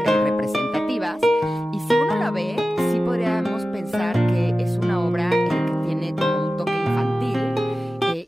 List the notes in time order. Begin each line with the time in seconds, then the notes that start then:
0.06 G#3 D#4 G#4 C5
0.55 D5
0.74 D#4
1.23 A#4
1.42 D#3
1.90 A#4
2.10 G#3
2.58 G#4
2.78 F3 C4
3.26 C4
3.45 G3
3.93 G#3
4.14 A#2 F3 D4
4.82 F3
5.32 A#4
5.50 D#3 G3 C4
6.18 G3 C5
6.67 G4
6.86 A#2
7.34 C4
7.57 G#4
8.02 G4